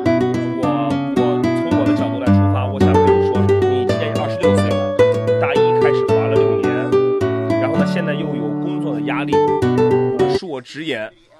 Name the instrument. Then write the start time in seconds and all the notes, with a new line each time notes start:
nylon-string guitar
Already playing: C#4
0.06 B2 E4
0.21 F#4
0.34 E4
0.63 C#3 D4
0.90 C#4
1.16 B2 D4 F#4
1.44 E4
1.71 A2 D4
1.86 D4
1.98 C#4
2.26 G2 D4
2.80 F#2 D4 F#4
2.94 A4
3.07 G4
3.35 G2 F#4
3.49 G4
3.62 F#4
3.89 A2 D5
4.15 C#5
4.43 G2 D4 B4
4.58 D5
4.71 C#5
4.99 A2 B4
5.14 C#5
5.27 B4
5.55 B2 A4
5.81 G4
6.08 A2 C#4 A4
6.36 G4
6.63 B2 D4 F#4
6.92 G4
7.21 A2 C#4 F#4
7.50 E4
7.74 D3 F#3 A3
7.79 D4
9.33 A4
9.48 G4
9.62 B2 D4 F#4
9.78 A4
9.91 G4
10.19 C#3 F#4
10.35 G4